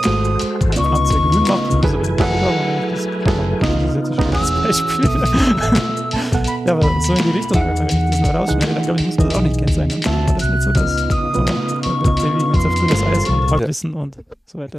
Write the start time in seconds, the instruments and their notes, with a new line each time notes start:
Already playing: flute D#6
0.03 fingered electric bass G#1, tonewheel organ G#3 F#4 A4 C5, reed electric piano G#3 F#4 A4, finger snap, snare, closed hi-hat, maracas
0.07 reed electric piano C5
0.24 maracas
0.39 muted fingered electric bass stroke, closed hi-hat, maracas
0.61 fingered electric bass G#1, kick, maracas
0.72 reed electric piano C#3 B3, tonewheel organ F4, closed hi-hat, maracas
0.76 fingered electric bass C#2, tonewheel organ C#3 B3 D#4, reed electric piano F4 D5, flute C#6
0.84 reed electric piano D#5
0.95 maracas
1.10 fingered electric bass D#2, kick, closed hi-hat, maracas
1.32 closed hi-hat, maracas
1.45 reed electric piano C#3 B3 F4 D#5, finger snap, snare, closed hi-hat, maracas
1.71 fingered electric bass C#2, maracas
1.83 fingered electric bass F#1, tonewheel organ F#3 A3 E4 B4 G#5, reed electric piano F#3 E4 G#4 A4 B4, kick, closed hi-hat
2.04 maracas
2.18 fingered electric bass F#1, reed electric piano F#3 E4 G#4 A4 B4, flute F#5, kick, snare, crash
3.26 fingered electric bass F#1, reed electric piano F#3 E4 G#4 A4 B4, kick, snare
3.61 fingered electric bass C#2, reed electric piano C#3 B3 D#4 D#5, tonewheel organ C#3 B3 D#4 F4, kick, snare
3.69 reed electric piano F4
4.18 fingered electric bass C#2, reed electric piano C#3 B3 D#4 D#5, kick, snare
4.25 reed electric piano F4
4.31 fingered electric bass E1, tonewheel organ E3 C#4 F#4 G#4, reed electric piano E3 C#4 G#4 F#5, flute E6, kick, snare, crash
5.03 fingered electric bass B1, reed electric piano B2 B3 A4 E5, flute D#6, kick, closed hi-hat, maracas
5.25 closed hi-hat, maracas
5.38 flute E6, kick, closed hi-hat, maracas
5.61 fingered electric bass A1, reed electric piano B2 B3 A4 E5, maracas
5.75 finger snap, snare, closed hi-hat, maracas
5.97 maracas
6.11 flute A5, muted fingered electric bass stroke, closed hi-hat
6.32 fingered electric bass B1, reed electric piano B2 B3 A4 F#5, kick, maracas
6.44 flute B5, closed hi-hat, maracas
6.67 maracas
6.82 fingered electric bass D#2, flute B5, kick, closed hi-hat
7.04 closed hi-hat, maracas
7.16 finger snap, snare, closed hi-hat, maracas
7.42 maracas
7.53 fingered electric bass E2, reed electric piano E3 D#4 G#4 E5, flute F#5, kick, closed hi-hat, maracas
7.62 reed electric piano F#5
7.76 maracas
7.89 fingered electric bass E2, closed hi-hat, maracas
8.12 closed hi-hat, maracas
8.24 kick, closed hi-hat, maracas
8.47 fingered electric bass C#2, reed electric piano E3 D#4 G#4 F#5, maracas
8.61 finger snap, snare, closed hi-hat, maracas
8.83 maracas
8.98 muted fingered electric bass stroke, closed hi-hat
9.18 fingered electric bass D#2, reed electric piano E3 D#4 G#4 D#5, kick, maracas
9.30 closed hi-hat, maracas
9.35 fingered electric bass B1
9.54 maracas
9.67 fingered electric bass D#2, kick, closed hi-hat
9.90 closed hi-hat, maracas
10.02 reed electric piano D3 C4 E4, flute A5, finger snap, snare, closed hi-hat, maracas
10.06 fingered electric bass D2, reed electric piano E5
10.12 reed electric piano F#4
10.28 kick, maracas
10.39 fingered electric bass C2, flute F#6, closed hi-hat, maracas
10.62 maracas
10.75 fingered electric bass C#2, reed electric piano C#3 B3 F4 D#5, tonewheel organ C#3 B3 D#4 F4, flute F6, kick, closed hi-hat, maracas
10.98 closed hi-hat, maracas
11.10 flute D#6, kick, closed hi-hat, maracas
11.34 fingered electric bass B1, reed electric piano C#3 B3 F4 B4, maracas
11.47 finger snap, snare, closed hi-hat, maracas
11.69 maracas
11.83 flute C#6, muted fingered electric bass stroke, closed hi-hat
12.04 fingered electric bass C#2, reed electric piano C#3 B3 F4 D#5, kick, maracas
12.17 closed hi-hat, maracas
12.40 maracas
12.54 fingered electric bass F2, flute C6, kick, closed hi-hat
12.76 closed hi-hat, maracas
12.88 fingered electric bass G1, tonewheel organ G3 A#3 C4 A5, reed electric piano G3 F4 A4 A#4 C5, finger snap, snare, closed hi-hat, maracas
13.14 maracas
13.25 fingered electric bass C2, flute C#6, closed hi-hat, maracas
13.48 maracas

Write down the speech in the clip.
meine Pflanze grün macht, ich will es aber lieber rot haben und wenn ich das, na gut, das ist jetzt ein schlechtes Beispiel. ja, aber so in die Richtung, wenn, man, wenn ich das nur rausschneide, dann glaube ich, muss man es auch nicht kennzeichnen. Oder war das nicht so, dass, aber da be bewege ich mich jetzt auf dünnes Eis und Halbwissen und so weiter.